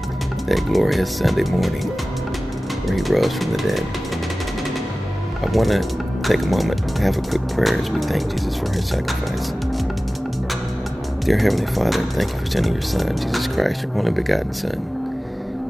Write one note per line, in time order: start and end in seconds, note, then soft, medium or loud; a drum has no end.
0.00 0.38 B1 medium
0.00 4.83 B3 medium
0.00 4.83 B4 medium
0.00 cross-stick soft
0.00 closed hi-hat medium
0.00 riser medium
0.21 kick loud
0.21 snare soft
0.21 closed hi-hat medium
0.32 cross-stick medium
0.39 1.09 B1 medium
0.39 closed hi-hat medium
0.57 kick medium
0.57 snare medium
0.57 closed hi-hat medium
0.67 cross-stick medium
0.75 closed hi-hat medium
0.92 kick medium
0.92 snare medium
0.92 closed hi-hat medium
1.03 cross-stick medium
1.10 1.62 B1 loud
1.10 closed hi-hat soft
1.28 kick loud
1.28 cross-stick medium
1.28 snare medium
1.28 closed hi-hat medium
1.46 closed hi-hat medium
1.63 2.15 B1 loud
1.63 kick loud
1.63 cross-stick medium
1.63 snare medium
1.63 closed hi-hat medium
1.81 closed hi-hat medium
1.99 kick loud
1.99 cross-stick medium
1.99 snare medium
1.99 closed hi-hat medium
2.17 2.69 D2 medium
2.17 closed hi-hat medium
2.27 cross-stick medium
2.34 kick medium
2.34 snare medium
2.34 closed hi-hat medium
2.52 closed hi-hat soft
2.57 closed hi-hat soft
2.63 closed hi-hat soft
2.67 3.22 B1 loud
2.67 kick loud
2.67 snare medium
2.67 closed hi-hat soft
2.70 closed hi-hat medium
2.88 closed hi-hat medium
2.98 open hi-hat medium
3.05 kick loud
3.05 snare medium
3.05 closed hi-hat medium
3.23 3.93 B1 loud
3.23 snare medium
3.23 open hi-hat medium
3.41 kick loud
3.41 snare medium
3.41 closed hi-hat medium
3.59 snare medium
3.59 closed hi-hat medium
3.69 open hi-hat medium
3.76 kick medium
3.76 snare medium
3.76 closed hi-hat medium
3.94 4.46 B1 medium
3.94 snare medium
3.94 closed hi-hat soft
4.05 open hi-hat medium
4.12 kick loud
4.12 snare medium
4.12 closed hi-hat medium
4.23 snare medium
4.30 snare medium
4.30 closed hi-hat medium
4.40 snare medium
4.40 open hi-hat medium
4.47 4.83 F#1 loud
4.47 kick loud
4.47 snare loud
4.47 closed hi-hat medium
4.58 snare medium
4.65 snare loud
4.65 open hi-hat medium
4.76 snare medium
5.36 cross-stick medium
5.47 cross-stick medium
5.54 6.06 B1 loud
5.54 kick loud
5.54 closed hi-hat soft
5.54 sub drop medium
5.59 closed hi-hat soft
5.65 closed hi-hat medium
5.68 cross-stick medium
5.68 closed hi-hat medium
5.72 closed hi-hat medium
5.82 open hi-hat medium
5.90 closed hi-hat medium
6.00 cross-stick medium
6.07 6.77 B1 loud
6.25 clap loud
6.25 closed hi-hat medium
6.36 cross-stick medium
6.43 closed hi-hat medium
6.53 open hi-hat medium
6.60 closed hi-hat medium
6.71 cross-stick medium
6.78 7.30 B1 loud
6.78 kick loud
6.78 closed hi-hat soft
6.88 open hi-hat medium
6.96 kick loud
6.96 cross-stick medium
6.96 closed hi-hat medium
7.14 kick medium
7.14 closed hi-hat medium
7.24 open hi-hat medium
7.31 7.84 B1 loud
7.31 cross-stick medium
7.31 closed hi-hat medium
7.49 open hi-hat medium
7.67 cross-stick medium
7.67 clap loud
7.67 closed hi-hat medium
7.85 8.37 D2 loud
7.85 open hi-hat soft
7.95 cross-stick medium
8.02 closed hi-hat medium
8.20 open hi-hat medium
8.31 cross-stick medium
8.38 8.90 B1 loud
8.38 kick loud
8.38 closed hi-hat medium
8.55 closed hi-hat medium
8.66 cross-stick soft
8.66 open hi-hat medium
8.73 closed hi-hat medium
8.76 closed hi-hat medium
8.79 closed hi-hat medium
8.81 closed hi-hat soft
8.91 9.61 B1 loud
8.91 cross-stick medium
8.91 open hi-hat medium
9.09 clap loud
9.09 closed hi-hat medium
9.27 cross-stick medium
9.27 closed hi-hat medium
9.37 open hi-hat medium
9.44 closed hi-hat medium
9.62 10.14 B1 loud
9.62 kick loud
9.62 cross-stick medium
9.62 closed hi-hat soft
9.73 open hi-hat soft
9.74 open hi-hat soft
9.76 open hi-hat soft
9.78 kick loud
9.78 closed hi-hat medium
9.78 open hi-hat medium
9.90 cross-stick medium
9.97 kick medium
9.97 closed hi-hat medium
10.08 open hi-hat medium
10.15 closed hi-hat medium
10.26 cross-stick soft
10.33 10.85 B1 loud
10.33 open hi-hat medium
10.51 clap loud
10.51 closed hi-hat medium
10.61 cross-stick soft
10.63 cross-stick soft
10.65 cross-stick soft
10.67 cross-stick soft
10.67 open hi-hat soft
10.86 11.21 C#2 loud
10.86 cross-stick medium
10.86 closed hi-hat medium
11.04 open hi-hat medium
11.22 11.74 B1 loud
11.22 kick loud
11.22 closed hi-hat medium
11.40 cross-stick soft
11.40 closed hi-hat medium
11.50 open hi-hat medium
11.58 closed hi-hat medium
11.68 cross-stick medium
11.75 12.45 B1 loud
11.75 open hi-hat medium
11.93 clap loud
11.93 closed hi-hat medium
12.03 cross-stick medium
12.11 closed hi-hat medium
12.21 open hi-hat medium
12.28 closed hi-hat medium
12.39 cross-stick medium
12.46 12.98 B1 loud
12.46 kick loud
12.46 closed hi-hat soft
12.57 open hi-hat medium
12.64 kick loud
12.64 cross-stick medium
12.64 closed hi-hat medium
12.82 kick medium
12.82 closed hi-hat medium
12.92 open hi-hat medium
12.99 13.52 B1 loud
12.99 cross-stick medium
12.99 closed hi-hat medium
13.17 open hi-hat medium
13.35 cross-stick medium
13.35 clap loud
13.35 closed hi-hat medium
13.53 13.62 D2 loud
13.53 open hi-hat soft